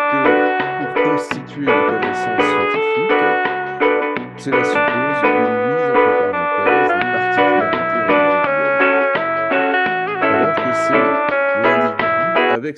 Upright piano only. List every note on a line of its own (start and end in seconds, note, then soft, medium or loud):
0.24 0.45 D4 medium
0.24 0.46 F#4 medium
0.24 0.46 A4 medium
0.24 0.46 B4 loud
0.81 0.87 A4 soft
0.81 0.87 B4 soft
0.95 1.17 D4 medium
0.95 1.17 F#4 medium
0.95 1.17 A4 medium
0.95 1.17 B4 loud
1.66 1.88 D4 medium
1.66 1.88 F#4 medium
1.66 1.88 A4 medium
1.66 1.89 B4 medium
2.38 2.60 D4 medium
2.38 2.60 F#4 medium
2.38 2.60 A4 medium
2.38 2.60 B4 loud
3.09 3.31 D4 medium
3.09 3.31 F#4 medium
3.09 3.31 A4 medium
3.09 3.31 B4 medium
3.81 4.02 D4 medium
3.81 4.02 F#4 medium
3.81 4.03 A4 medium
3.81 4.03 B4 medium
4.52 4.73 D4 medium
4.52 4.74 F#4 medium
4.52 4.74 A4 medium
4.52 4.74 B4 medium
5.23 5.45 D4 medium
5.23 5.45 F#4 medium
5.23 5.45 A4 medium
5.23 5.45 B4 medium
5.94 6.16 D4 medium
5.94 6.16 F#4 medium
5.94 6.16 A4 medium
5.94 6.17 B4 loud
6.51 6.57 A4 soft
6.51 6.57 B4 soft
6.66 6.87 D4 medium
6.66 6.87 F#4 medium
6.66 6.88 A4 medium
6.66 6.88 B4 medium
7.37 7.58 D4 medium
7.37 7.59 F#4 medium
7.37 7.59 B4 medium
7.37 7.59 D5 medium
8.08 8.29 D4 medium
8.08 8.30 F#4 medium
8.08 8.30 B4 medium
8.08 8.30 D5 loud
8.65 8.71 A4 soft
8.65 8.71 C#5 soft
8.79 9.01 C#4 medium
8.79 9.01 F#4 medium
8.79 9.01 A4 medium
8.79 9.01 C#5 loud
9.36 9.42 A4 soft
9.36 9.42 C#5 soft
9.50 9.72 C#4 medium
9.50 9.72 F#4 medium
9.50 9.72 A4 medium
9.50 9.72 C#5 loud
10.21 10.43 E4 medium
10.21 10.43 A4 medium
10.21 10.43 C#5 medium
10.21 10.43 E5 loud
10.92 11.14 E4 medium
10.92 11.14 A4 medium
10.92 11.14 C#5 medium
10.92 11.14 E5 loud
11.64 11.85 E4 loud
11.64 11.85 G#4 medium
11.64 11.85 B4 medium
11.64 11.86 E5 loud
12.35 12.56 E4 medium
12.35 12.56 G#4 medium
12.35 12.54 B4 medium
12.35 12.54 E5 loud